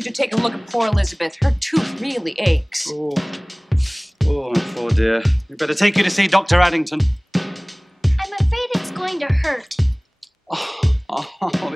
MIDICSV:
0, 0, Header, 1, 2, 480
1, 0, Start_track
1, 0, Tempo, 697674
1, 1694, Time_signature, 4, 2, 24, 8
1, 8081, End_track
2, 0, Start_track
2, 0, Title_t, "Drums"
2, 7, Note_on_c, 9, 42, 80
2, 75, Note_off_c, 9, 42, 0
2, 254, Note_on_c, 9, 42, 90
2, 258, Note_on_c, 9, 38, 107
2, 323, Note_off_c, 9, 42, 0
2, 327, Note_off_c, 9, 38, 0
2, 486, Note_on_c, 9, 42, 72
2, 555, Note_off_c, 9, 42, 0
2, 637, Note_on_c, 9, 36, 92
2, 705, Note_off_c, 9, 36, 0
2, 736, Note_on_c, 9, 42, 93
2, 805, Note_off_c, 9, 42, 0
2, 975, Note_on_c, 9, 36, 99
2, 978, Note_on_c, 9, 42, 68
2, 1044, Note_off_c, 9, 36, 0
2, 1047, Note_off_c, 9, 42, 0
2, 1210, Note_on_c, 9, 42, 88
2, 1217, Note_on_c, 9, 38, 116
2, 1279, Note_off_c, 9, 42, 0
2, 1286, Note_off_c, 9, 38, 0
2, 1359, Note_on_c, 9, 42, 47
2, 1428, Note_off_c, 9, 42, 0
2, 1447, Note_on_c, 9, 42, 68
2, 1516, Note_off_c, 9, 42, 0
2, 1692, Note_on_c, 9, 42, 92
2, 1693, Note_on_c, 9, 36, 116
2, 1761, Note_off_c, 9, 42, 0
2, 1762, Note_off_c, 9, 36, 0
2, 1927, Note_on_c, 9, 42, 80
2, 1996, Note_off_c, 9, 42, 0
2, 2175, Note_on_c, 9, 42, 90
2, 2179, Note_on_c, 9, 38, 108
2, 2243, Note_off_c, 9, 42, 0
2, 2247, Note_off_c, 9, 38, 0
2, 2407, Note_on_c, 9, 42, 71
2, 2475, Note_off_c, 9, 42, 0
2, 2557, Note_on_c, 9, 36, 94
2, 2625, Note_off_c, 9, 36, 0
2, 2656, Note_on_c, 9, 42, 88
2, 2725, Note_off_c, 9, 42, 0
2, 2895, Note_on_c, 9, 36, 97
2, 2898, Note_on_c, 9, 42, 66
2, 2964, Note_off_c, 9, 36, 0
2, 2966, Note_off_c, 9, 42, 0
2, 3129, Note_on_c, 9, 42, 91
2, 3137, Note_on_c, 9, 38, 119
2, 3198, Note_off_c, 9, 42, 0
2, 3205, Note_off_c, 9, 38, 0
2, 3280, Note_on_c, 9, 42, 50
2, 3348, Note_off_c, 9, 42, 0
2, 3368, Note_on_c, 9, 42, 71
2, 3379, Note_on_c, 9, 36, 99
2, 3437, Note_off_c, 9, 42, 0
2, 3448, Note_off_c, 9, 36, 0
2, 3613, Note_on_c, 9, 42, 89
2, 3614, Note_on_c, 9, 36, 115
2, 3681, Note_off_c, 9, 42, 0
2, 3682, Note_off_c, 9, 36, 0
2, 3847, Note_on_c, 9, 42, 79
2, 3916, Note_off_c, 9, 42, 0
2, 4095, Note_on_c, 9, 42, 91
2, 4100, Note_on_c, 9, 38, 108
2, 4164, Note_off_c, 9, 42, 0
2, 4168, Note_off_c, 9, 38, 0
2, 4326, Note_on_c, 9, 42, 72
2, 4395, Note_off_c, 9, 42, 0
2, 4477, Note_on_c, 9, 36, 92
2, 4545, Note_off_c, 9, 36, 0
2, 4576, Note_on_c, 9, 42, 91
2, 4645, Note_off_c, 9, 42, 0
2, 4815, Note_on_c, 9, 36, 96
2, 4818, Note_on_c, 9, 42, 68
2, 4884, Note_off_c, 9, 36, 0
2, 4887, Note_off_c, 9, 42, 0
2, 5050, Note_on_c, 9, 42, 93
2, 5057, Note_on_c, 9, 38, 116
2, 5119, Note_off_c, 9, 42, 0
2, 5126, Note_off_c, 9, 38, 0
2, 5199, Note_on_c, 9, 42, 49
2, 5268, Note_off_c, 9, 42, 0
2, 5287, Note_on_c, 9, 42, 66
2, 5356, Note_off_c, 9, 42, 0
2, 5531, Note_on_c, 9, 42, 89
2, 5533, Note_on_c, 9, 36, 113
2, 5599, Note_off_c, 9, 42, 0
2, 5601, Note_off_c, 9, 36, 0
2, 5671, Note_on_c, 9, 42, 55
2, 5740, Note_off_c, 9, 42, 0
2, 5765, Note_on_c, 9, 42, 80
2, 5780, Note_on_c, 9, 36, 106
2, 5834, Note_off_c, 9, 42, 0
2, 5849, Note_off_c, 9, 36, 0
2, 6014, Note_on_c, 9, 42, 89
2, 6018, Note_on_c, 9, 38, 107
2, 6082, Note_off_c, 9, 42, 0
2, 6086, Note_off_c, 9, 38, 0
2, 6164, Note_on_c, 9, 38, 37
2, 6233, Note_off_c, 9, 38, 0
2, 6245, Note_on_c, 9, 42, 75
2, 6314, Note_off_c, 9, 42, 0
2, 6396, Note_on_c, 9, 36, 91
2, 6464, Note_off_c, 9, 36, 0
2, 6494, Note_on_c, 9, 42, 88
2, 6563, Note_off_c, 9, 42, 0
2, 6734, Note_on_c, 9, 36, 101
2, 6737, Note_on_c, 9, 42, 68
2, 6803, Note_off_c, 9, 36, 0
2, 6806, Note_off_c, 9, 42, 0
2, 7450, Note_on_c, 9, 42, 92
2, 7452, Note_on_c, 9, 36, 116
2, 7519, Note_off_c, 9, 42, 0
2, 7521, Note_off_c, 9, 36, 0
2, 7686, Note_on_c, 9, 42, 78
2, 7755, Note_off_c, 9, 42, 0
2, 7933, Note_on_c, 9, 42, 90
2, 7938, Note_on_c, 9, 38, 110
2, 8002, Note_off_c, 9, 42, 0
2, 8006, Note_off_c, 9, 38, 0
2, 8081, End_track
0, 0, End_of_file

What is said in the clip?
to take a look at poor Elizabeth. Her tooth really aches. Oh, oh, my poor dear. We better take you to see Dr. Addington. I'm afraid it's going to hurt. Oh, oh,